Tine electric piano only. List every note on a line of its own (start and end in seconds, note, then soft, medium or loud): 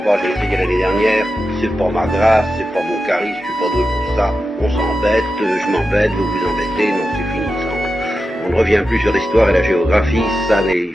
0.00 0.39 B3 medium
0.00 0.39 D4 medium
0.00 0.40 F#4 medium
0.00 0.40 A4 medium
0.00 0.41 C#5 medium
1.00 1.29 B3 medium
1.00 1.29 D4 medium
1.00 1.30 F#4 medium
1.00 1.30 A4 medium
1.05 1.31 C#5 medium
1.36 1.90 A3 medium
1.36 1.91 D#4 medium
1.36 1.91 F4 medium
1.36 1.92 G4 medium
1.36 1.92 C5 medium
2.04 3.11 B3 medium
2.04 3.11 D4 medium
2.04 3.12 E4 medium
2.04 3.12 A4 medium
2.04 2.13 C#5 medium
2.14 3.16 D5 medium
3.72 4.00 B3 medium
3.72 4.00 D4 medium
3.72 4.01 E4 medium
3.72 4.01 A4 medium
3.72 4.02 D5 medium
4.06 4.61 B3 medium
4.06 4.62 D4 medium
4.06 4.62 E4 medium
4.06 4.63 A4 medium
4.06 4.63 D5 medium
4.74 5.82 B3 medium
4.74 5.82 D4 medium
4.74 5.82 F#4 medium
4.74 5.83 A4 medium
4.74 5.83 C#5 medium
6.43 6.71 B3 medium
6.43 6.72 D4 medium
6.43 6.72 F#4 medium
6.43 6.73 A4 medium
6.43 6.73 C#5 medium
6.77 7.32 B3 medium
6.77 6.85 C#4 soft
6.77 7.33 F#4 medium
6.77 7.34 A4 medium
6.77 7.34 C#5 medium
6.84 7.36 D4 medium
7.45 8.53 B3 medium
7.45 8.53 E4 medium
7.45 8.54 F#4 medium
7.45 8.54 G#4 medium
7.45 7.55 B4 medium
7.55 8.58 C#5 medium
9.13 9.42 B3 medium
9.13 9.43 E4 medium
9.13 9.43 F#4 medium
9.13 9.43 G#4 medium
9.13 9.44 C#5 medium
9.48 10.04 B3 medium
9.48 10.04 D4 medium
9.48 10.05 F#4 medium
9.48 10.05 A4 medium
9.48 10.05 C#5 medium
10.16 10.45 A#3 medium
10.16 10.45 E4 medium
10.16 10.45 F#4 medium
10.16 10.46 G#4 medium
10.16 10.46 C#5 medium
10.50 10.73 A#3 medium
10.50 10.73 E4 medium
10.50 10.73 F#4 medium
10.50 10.73 G#4 medium
10.50 10.73 A#4 medium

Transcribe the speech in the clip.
pas, j'ai essayé l'année dernière, c'est pas ma grâce, c'est pas mon charisme, je suis pas doué pour ça, on s'embête, je m'embête, vous vous embêtez, non c'est fini, ça, on, ne revient plus sur l'histoire et la géographie, ça il